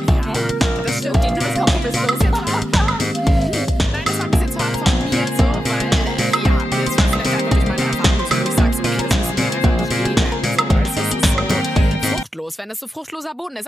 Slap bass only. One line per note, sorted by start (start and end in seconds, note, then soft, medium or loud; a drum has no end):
0.08 0.18 A#1 medium
0.35 0.49 A#2 medium
0.50 muted slap bass stroke soft
0.61 0.80 A#1 medium
0.87 0.97 A#2 loud
1.14 1.33 A#1 medium
1.41 1.55 A#2 medium
1.56 muted slap bass stroke soft
1.67 1.77 A#1 loud
1.94 2.04 A#2 medium
2.21 2.30 G#1 medium
2.47 2.61 G#2 medium
2.62 muted slap bass stroke soft
2.74 2.92 G#1 medium
3.00 3.10 G#2 medium
3.27 3.45 G#1 medium
3.53 3.63 G#2 medium
3.68 muted slap bass stroke soft
3.80 3.98 G#1 medium
4.06 4.25 G#2 medium
4.33 4.43 A#1 medium
4.59 4.74 A#2 medium
4.74 muted slap bass stroke soft
4.86 5.05 A#1 medium
5.12 5.22 A#2 loud
5.39 5.58 A#1 medium
5.65 5.80 A#2 medium
5.80 muted slap bass stroke soft
5.92 6.02 A#1 medium
6.19 6.29 A#2 medium
6.45 6.55 C2 medium
6.72 6.86 C3 medium
6.87 muted slap bass stroke soft
6.98 7.17 C2 medium
7.25 7.35 C3 loud
7.51 7.70 C2 medium
7.78 7.92 C3 medium
7.93 muted slap bass stroke soft
8.04 8.14 C2 loud
8.31 8.41 C3 medium
8.58 8.68 A#1 medium
8.84 8.98 A#2 medium
8.99 muted slap bass stroke soft
9.11 9.29 A#1 medium
9.37 9.47 A#2 loud
9.64 9.83 A#1 medium
9.91 10.05 A#2 medium
10.05 muted slap bass stroke soft
10.17 10.27 A#1 medium
10.43 10.53 A#2 medium
10.70 10.80 G#1 loud
10.97 11.11 G#2 medium
11.12 muted slap bass stroke soft
11.23 11.42 G#1 medium
11.50 11.60 G#2 loud
11.76 11.95 G#1 medium
12.03 12.13 G#2 loud
12.18 muted slap bass stroke soft